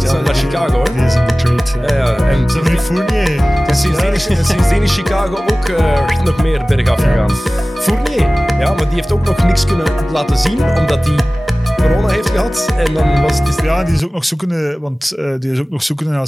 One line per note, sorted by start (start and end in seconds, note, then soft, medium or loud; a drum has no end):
0.00 0.13 F#1 loud
0.00 0.25 F#3 medium
0.00 0.10 C#4 medium
0.00 0.10 F4 medium
0.00 0.11 A#4 medium
0.08 high agogo medium
0.08 shaker medium
0.25 0.76 F#3 medium
0.25 0.77 C#4 medium
0.25 0.77 F4 medium
0.25 0.32 G#4 medium
0.25 0.37 D#5 medium
0.25 finger snap medium
0.25 kick medium
0.25 cross-stick loud
0.25 shaker medium
0.34 0.81 A#4 medium
0.38 low woodblock medium
0.38 shaker medium
0.56 0.67 F5 medium
0.56 high agogo medium
0.69 0.84 F#5 medium
0.69 kick medium
0.69 shaker medium
0.86 finger snap medium
0.86 cross-stick loud
0.86 shaker medium
0.97 1.20 E1 loud
0.97 1.83 G#3 medium
0.97 1.83 B3 medium
0.97 1.83 E4 medium
0.97 1.07 A#4 medium
0.97 1.44 E5 medium
0.97 shaker medium
1.06 1.87 B4 medium
1.16 high agogo medium
1.29 1.50 E1 medium
1.29 finger snap medium
1.29 cross-stick medium
1.29 shaker soft
1.46 high agogo medium
1.46 shaker medium
1.58 finger snap medium
1.58 kick medium
1.58 cross-stick medium
1.58 low woodblock medium
1.58 shaker medium
1.77 1.87 D#5 medium
1.88 2.10 A#1 medium
1.88 finger snap medium
1.88 cross-stick medium
1.88 shaker medium
2.06 2.17 E5 medium
2.06 high agogo medium
2.06 shaker medium
2.17 2.53 B1 loud
2.17 2.50 F#3 medium
2.17 2.50 B3 medium
2.17 2.50 D#4 medium
2.17 2.51 B4 medium
2.17 2.34 D#5 loud
2.17 kick loud
2.17 shaker medium
2.48 high agogo medium
2.48 shaker medium
2.65 3.16 F#3 medium
2.65 3.17 B3 medium
2.65 3.17 D#4 medium
2.65 3.18 B4 medium
2.65 2.77 C#5 medium
2.65 finger snap medium
2.65 kick medium
2.65 cross-stick loud
2.65 shaker medium
2.78 low woodblock medium
2.78 shaker medium
2.96 3.07 D#5 medium
2.96 high agogo medium
3.08 3.24 F#5 medium
3.08 finger snap medium
3.08 kick medium
3.08 cross-stick medium
3.08 shaker medium
3.26 finger snap medium
3.26 cross-stick loud
3.26 shaker medium
3.37 3.60 C#2 loud
3.37 4.23 F3 medium
3.37 4.23 C#4 medium
3.37 4.24 D#4 medium
3.37 4.24 G#4 medium
3.37 3.84 F5 loud
3.37 kick medium
3.37 shaker medium
3.56 high agogo medium
3.69 3.90 C#2 medium
3.69 finger snap medium
3.69 cross-stick medium
3.69 shaker soft
3.86 high agogo medium
3.86 shaker medium
3.98 finger snap medium
3.98 kick medium
3.98 cross-stick medium
3.98 low woodblock medium
3.98 shaker medium
4.17 4.27 D#5 medium
4.29 4.50 F1 medium
4.29 shaker medium
4.46 4.57 D#5 medium
4.46 high agogo medium
4.46 shaker medium
4.57 4.93 F#1 loud
4.57 4.90 F#3 medium
4.57 4.90 C#4 medium
4.57 4.90 F4 medium
4.57 4.91 A#4 medium
4.57 4.74 F5 loud
4.57 kick loud
4.57 shaker medium
4.88 high agogo medium
4.88 shaker medium
5.05 5.56 F#3 medium
5.05 5.57 C#4 medium
5.05 5.57 F4 medium
5.05 5.58 C#5 medium
5.05 5.17 D#5 medium
5.05 finger snap medium
5.05 kick medium
5.05 cross-stick loud
5.05 shaker medium
5.18 low woodblock medium
5.18 shaker medium
5.37 5.47 F5 medium
5.37 high agogo medium
5.48 5.64 F#5 medium
5.48 finger snap medium
5.48 kick medium
5.48 cross-stick medium
5.48 shaker medium
5.66 finger snap medium
5.66 cross-stick medium
5.66 shaker medium
5.77 6.00 E1 loud
5.77 6.63 G#3 medium
5.77 6.63 B3 medium
5.77 6.64 E4 medium
5.77 6.64 B4 medium
5.77 6.24 G#5 medium
5.77 kick medium
5.77 shaker medium
5.97 high agogo medium
6.08 6.30 E1 medium
6.08 finger snap medium
6.08 cross-stick medium
6.08 shaker soft
6.26 high agogo medium
6.26 shaker medium
6.38 kick medium
6.38 high tom medium
6.38 low woodblock medium
6.38 shaker medium
6.57 6.67 F#5 medium
6.68 6.90 A#1 medium
6.68 mid tom medium
6.68 shaker medium
6.86 6.97 E5 medium
6.86 floor tom medium
6.86 high agogo medium
6.86 shaker medium
6.97 7.33 B1 loud
6.97 7.30 F#3 medium
6.97 7.30 B3 medium
6.97 7.30 D#4 medium
6.97 7.31 B4 medium
6.97 7.14 D#5 loud
6.97 kick loud
6.97 shaker medium
7.28 high agogo medium
7.28 shaker medium
7.45 7.97 F#3 medium
7.45 7.97 B3 medium
7.45 7.97 D#4 medium
7.45 7.98 B4 medium
7.45 7.57 C#5 medium
7.45 finger snap medium
7.45 kick medium
7.45 cross-stick loud
7.45 shaker medium
7.58 low woodblock medium
7.58 shaker medium
7.76 7.87 D#5 medium
7.76 high agogo medium
7.88 8.04 F#5 medium
7.88 finger snap medium
7.88 kick medium
7.88 cross-stick medium
7.88 shaker medium
8.06 finger snap medium
8.06 cross-stick loud
8.06 shaker medium
8.17 8.40 C#2 loud
8.17 9.03 F3 medium
8.17 9.03 C#4 medium
8.17 9.04 D#4 medium
8.17 9.04 G#4 medium
8.17 8.64 F5 loud
8.17 kick medium
8.17 shaker medium
8.37 high agogo medium
8.49 8.70 C#2 medium
8.49 finger snap medium
8.49 cross-stick medium
8.49 shaker soft
8.66 high agogo medium
8.66 shaker medium
8.78 finger snap medium
8.78 kick medium
8.78 cross-stick medium
8.78 low woodblock medium
8.78 shaker medium
8.97 9.07 D#5 medium
9.08 9.30 F1 medium
9.08 shaker medium
9.26 9.37 D#5 medium
9.26 high agogo medium
9.26 shaker medium
9.37 9.73 F#1 loud
9.37 9.70 F#3 medium
9.37 9.70 C#4 medium
9.37 9.70 F4 medium
9.37 9.71 A#4 medium
9.37 9.54 F5 loud
9.37 kick loud
9.37 shaker medium
9.68 high agogo medium
9.68 shaker medium
9.85 10.36 F#3 medium
9.85 10.37 C#4 medium
9.85 10.37 F4 medium
9.85 10.38 A#4 medium
9.85 9.97 D#5 medium
9.85 finger snap medium
9.85 kick medium
9.85 cross-stick loud
9.85 shaker medium
9.98 low woodblock medium
9.98 shaker medium
10.16 10.27 F5 medium
10.16 high agogo medium
10.28 10.44 F#5 medium
10.28 kick medium
10.28 shaker medium
10.46 finger snap medium
10.46 cross-stick loud
10.46 shaker medium
10.57 10.80 E1 loud
10.57 10.65 F#3 medium
10.57 11.43 B3 medium
10.57 11.43 E4 medium
10.57 11.44 B4 medium
10.57 11.04 E5 loud
10.57 shaker medium
10.64 11.46 G#3 medium
10.76 high agogo medium
10.88 11.10 E1 medium
10.88 finger snap medium
10.88 cross-stick medium
10.88 shaker soft
11.06 high agogo medium
11.06 shaker medium
11.18 finger snap medium
11.18 kick medium
11.18 cross-stick medium
11.18 low woodblock medium
11.18 shaker medium
11.37 11.47 D#5 medium
11.48 11.70 A#1 medium
11.48 finger snap medium
11.48 cross-stick medium
11.48 shaker medium
11.66 11.77 E5 medium
11.66 high agogo medium
11.66 shaker medium
11.77 12.12 B1 loud
11.77 12.10 F#3 medium
11.77 12.10 B3 medium
11.77 12.10 D#4 medium
11.77 12.11 B4 medium
11.77 11.94 D#5 loud
11.77 kick loud
11.77 shaker medium
12.08 high agogo medium
12.08 shaker medium
12.25 12.77 F#3 medium
12.25 12.77 B3 medium
12.25 12.77 D#4 medium
12.25 12.78 B4 medium
12.25 12.37 C#5 medium
12.25 finger snap medium
12.25 kick medium
12.25 cross-stick loud
12.25 shaker medium
12.38 low woodblock medium
12.38 shaker medium
12.56 12.67 D#5 medium
12.56 high agogo medium
12.68 12.84 F#5 medium
12.68 finger snap medium
12.68 kick medium
12.68 cross-stick medium
12.68 shaker medium
12.86 finger snap medium
12.86 cross-stick loud
12.86 shaker medium
12.97 13.20 C#2 loud
12.97 13.83 F3 medium
12.97 13.83 C#4 medium
12.97 13.84 D#4 medium
12.97 13.07 F#4 medium
12.97 13.44 F5 loud
12.97 kick medium
12.97 shaker medium
13.06 13.87 G#4 medium
13.16 high agogo medium
13.28 13.50 C#2 medium
13.28 finger snap medium
13.28 cross-stick medium
13.28 shaker soft
13.46 high agogo medium
13.46 shaker medium
13.58 finger snap medium
13.58 kick medium
13.58 cross-stick medium
13.58 low woodblock medium
13.58 shaker medium
13.77 13.87 D#5 medium
13.88 14.00 F1 medium
13.88 shaker medium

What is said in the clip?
Die ja, is naar Chicago, hè? Die is in Detroit. eh. Ja, ja. En Ze hebben nu Fournier. En Dus sindsdien, ja, is, en sindsdien is Chicago ook nog meer bergaf Ja. gegaan. Fournier, ja, maar die heeft ook nog niks kunnen laten zien, omdat hij corona heeft gehad. En dan was het... Is, Ja, die is ook nog zoekende, want eh, die is ook nog zoekende naar